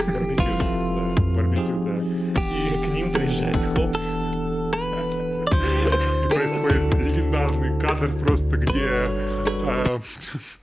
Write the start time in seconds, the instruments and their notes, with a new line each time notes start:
Already playing: 808-style bass F1, tine electric piano F3 C4 E4 G4 A4, clean electric guitar G4
0.00 cross-stick
0.38 808-style bass F1, tine electric piano F3 C4 E4 G4 B4, clean electric guitar F4, kick
0.59 808-style bass F1, tine electric piano F3 C4 G4 A4 E5, kick
1.17 808-style bass F2, kick
1.56 tine electric piano F3 C4 D#4 G4 G#4
2.35 808-style bass E1, tine electric piano E3 B3 D4 G4 F#5, clean electric guitar G4, kick, closed hi-hat, crash
2.74 closed hi-hat
3.14 tine electric piano E3 B3 D4 A4 F#5, cross-stick, closed hi-hat
3.53 808-style bass E1, tine electric piano E3 B3 D4 A4 F#5, kick, closed hi-hat
3.76 808-style bass E1, kick
3.93 clean electric guitar A4, closed hi-hat
4.33 closed hi-hat
4.73 clean electric guitar B4, cross-stick, closed hi-hat
5.12 closed hi-hat
5.47 tine electric piano D3, clean electric guitar D5
5.51 808-style bass D2, tine electric piano D4 E4 F#4 C5, clean electric guitar C5, kick, closed hi-hat
5.90 clean electric guitar C5, closed hi-hat
6.30 tine electric piano D3 D4 E4 F#4 D5, clean electric guitar A4, cross-stick, closed hi-hat
6.69 808-style bass D2, tine electric piano D3 D4 E4 F#4 A4, kick, closed hi-hat
6.92 808-style bass D2, kick
7.09 closed hi-hat
7.49 closed hi-hat
7.88 cross-stick, closed hi-hat
8.28 808-style bass D2, kick, closed hi-hat
8.67 808-style bass G1, tine electric piano G3 D4 F#4 A4 B4, clean electric guitar C#5, kick, closed hi-hat
9.06 closed hi-hat
9.45 tine electric piano G3 D4 F#4 A4 B4, cross-stick, closed hi-hat
9.85 808-style bass G1, tine electric piano G3 D4 F#4 A4, kick, closed hi-hat